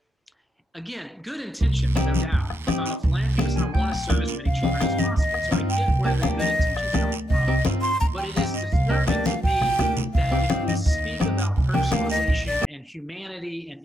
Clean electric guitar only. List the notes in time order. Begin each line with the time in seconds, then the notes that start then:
1.96 C4 D#4 G4
2.67 C4 D#4 G4
3.38 A#3 D4 G4
3.56 G#5
3.74 G5
4.09 A#3 D4 F4 D5
4.63 C4 D#4 G4
4.81 C4 D#4 G4
5.51 C4 D#4 F4
6.05 A#3 D4 G4
6.22 A#3 D4 G4
6.94 A#3 D4 G4
7.48 C4 D#4 G4
7.65 C4 D#4 F4
8.37 C4 D#4 G4
8.89 A#3 D4 G4
9.06 A#3 D4 G4
9.79 A#3 D4 G4
10.31 C4 D#4 G4
10.50 C4 D#4 G4
11.20 C4 D#4 G4
11.74 A#3 D4 G4
11.91 A#3 D4 G4
12.61 A#3